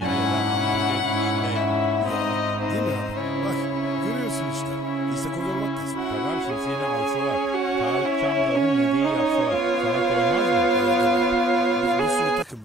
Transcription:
<<
  \new Staff \with { instrumentName = "Violin" } { \time 3/4 \key cis \minor \tempo 4 = 59 fis''4. e''8 dis''8 bis'8 | cis''2 r8 fis''8 | gis''4 fis''8 e''8 cis''8 dis''8 | eis''2~ eis''8 gis''8 | }
  \new Staff \with { instrumentName = "Violin" } { \time 3/4 \key cis \minor e'8 e'8 e'8 e'8 dis'8 dis'8 | e'8 e'8 e'8 e'8 e'8 e'8 | cis''2.~ | cis''2. | }
  \new Staff \with { instrumentName = "Cello" } { \time 3/4 \key cis \minor gis,4 gis,4 gis,4 | cis4 cis4 cis8 fis'8 | gis'4 fis'8 e'8 cis'8 dis'8 | eis'2~ eis'8 gis'8 | }
  \new Staff \with { instrumentName = "Viola" } { \time 3/4 \key cis \minor cis'8 cis'8 cis'8 cis'8 bis8 bis8 | cis'8 cis'8 cis'8 cis'8 cis'8 cis'8 | cis'2. | b2. | }
>>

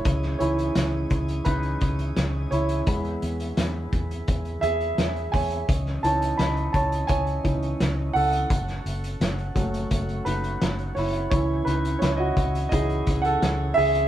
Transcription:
<<
  \new Staff \with { instrumentName = "Grand piano" } { \time 4/4 \key cis \minor \tempo 4 = 85 << { <e' cis''>8 <e' cis''>4. <dis' b'>4. <e' cis''>8~ | <e' cis''>2~ <e' cis''>8 <gis' e''>4 <cis'' gis''>8~ | <cis'' gis''>8 <cis'' a''>8 <dis'' b''>8 <cis'' a''>8 <cis'' gis''>4. <a' fis''>8~ | <a' fis''>4. r4 <dis' b'>4 <e' cis''>8 |
<e' cis''>8 <dis' b'>8 <e' cis''>16 <fis' dis''>8. <gis' dis''>8. <a' fis''>8. <gis' e''>8 | } \\ { r8 <e cis' dis'>8 r2. | <gis b e'>8 r2. r8 | r8 <e cis' dis'>2 <e cis' dis'>8 r4 | r4. <fis a cis'>2~ <fis a cis'>8 |
<e cis'>2 <e cis' dis'>8 r4. | } >> }
  \new Staff \with { instrumentName = "Tonewheel organ" } { \time 4/4 \key cis \minor cis'1 | r1 | cis'1~ | cis'1~ |
cis'1 | }
  \new Staff \with { instrumentName = "Tonewheel organ" } { \time 4/4 \key cis \minor <cis e gis' dis''>1 | <gis b>1 | <cis dis'>1 | <a fis'>1 |
<cis e gis''>1 | }
  \new Staff \with { instrumentName = "Fingered electric bass" } { \clef bass \time 4/4 \key cis \minor cis,8 cis,8 cis,8 cis,8 cis,8 cis,8 cis,8 cis,8 | e,8 e,8 e,8 e,8 e,8 e,8 e,8 e,8 | cis,8 cis,8 cis,8 cis,8 cis,8 cis,8 cis,8 cis,8 | fis,,8 fis,,8 fis,,8 fis,,8 fis,,8 fis,,8 fis,,8 fis,,8 |
cis,8 cis,8 cis,8 cis,8 cis,8 cis,8 cis,8 cis,8 | }
  \new DrumStaff \with { instrumentName = "Drums" } \drummode { \time 4/4 <hh bd>16 sn16 hh16 hh16 <hh sn>8 <hh bd>16 hh16 <hh bd>16 hh16 <hh bd>16 hh16 <hh sn>8 hh16 hh16 | <hh bd>16 hh16 hh16 hh16 <hh sn>8 <hh bd>16 hh16 <hh bd>16 hh16 hh16 hh16 <hh sn>16 hh16 <hho bd>16 hh16 | <hh bd>16 sn16 hh16 hh16 <hh sn>16 hh16 <hh bd>16 hh16 <hh bd>16 hh16 <hh bd>16 hh16 <hh sn>8 hho16 hh16 | <hh bd>16 <hh sn>16 hh16 hh16 <hh sn>16 hh16 <hh bd>16 hh16 <hh bd>16 hh16 hh16 hh16 <hh sn>16 hh16 hho16 hh16 |
<hh bd>8 hh16 hh16 <hh sn>8 <hh bd>16 hh16 <hh bd>16 hh16 <hh bd>16 hh16 <hh sn>8 hho16 hh16 | }
>>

